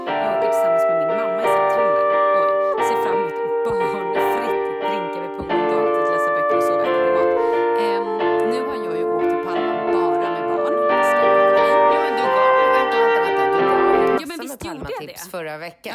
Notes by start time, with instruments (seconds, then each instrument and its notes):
0.06 upright bass A#1, steel-string acoustic guitar A#2 D3 G3 D4 G4 A#4, flugelhorn E5
0.41 steel-string acoustic guitar G3 D4 G4 A#4
1.09 upright bass D2, steel-string acoustic guitar G3 D4 G4 A#4
1.42 upright bass D2, steel-string acoustic guitar A#2 D3 G3 D4 G4 A#4, flugelhorn D5
1.77 steel-string acoustic guitar G3 D4 G4 A#4
2.10 steel-string acoustic guitar G3 D4 G4 A#4
2.73 flugelhorn A4
2.77 upright bass A#1, steel-string acoustic guitar A#2 D3 G3 D4 G4 A#4, flugelhorn A#4
3.12 steel-string acoustic guitar G3 D4 G4 A#4
3.48 flugelhorn A#4
3.80 upright bass D2, steel-string acoustic guitar G3 D4 G4 A#4
4.15 upright bass D2, steel-string acoustic guitar A#2 D3 G3 D4 G4 A#4, flugelhorn G4
4.47 steel-string acoustic guitar G3 D4 G4 A#4
4.81 steel-string acoustic guitar G3 D4 G4 A#4
5.49 upright bass D2, steel-string acoustic guitar D3 A3 D4 F4 A4, flugelhorn D5
5.83 steel-string acoustic guitar D4 F4 A4
6.49 upright bass A1, steel-string acoustic guitar D4 F4 A4
6.83 upright bass A1, steel-string acoustic guitar D3 A3 D4 F4 A4, flugelhorn C5
7.17 steel-string acoustic guitar D4 F4 A4
7.37 flugelhorn A#4
7.53 steel-string acoustic guitar D4 F4
8.05 flugelhorn A4
8.19 upright bass D2, steel-string acoustic guitar D3 A3 D4 F4 A4, flugelhorn F4
9.19 upright bass A1, steel-string acoustic guitar D4 F4 A4
9.55 upright bass A1, steel-string acoustic guitar D3 A3 D4 F4 A4
9.87 steel-string acoustic guitar D4 F4 A4
10.22 steel-string acoustic guitar A3 D4 F4 A4
10.40 upright bass C2
10.56 upright bass A1, flugelhorn D5
10.72 upright bass G1
10.89 upright bass G1, steel-string acoustic guitar G3 D4 G4 A#4, harmonium A#3 D4 G4, harmonica G4
11.22 steel-string acoustic guitar G3 D4 G4 A#4
11.56 steel-string acoustic guitar G3 D4 G4 A#4, harmonica A#4, tambourine
11.90 steel-string acoustic guitar D4 G4 A#4, harmonica G4
12.24 upright bass D2, steel-string acoustic guitar G3 D4 G4 A#4, flugelhorn C5
12.58 steel-string acoustic guitar D4 G4 A#4
12.92 flugelhorn A#4, tambourine
13.25 steel-string acoustic guitar D4 G4 A#4, flugelhorn G4
13.58 upright bass F1, steel-string acoustic guitar F3 G3 C4 F4 A4, harmonium F3 C4 A4, harmonica G4
13.92 steel-string acoustic guitar F3 G3 C4 F4 A4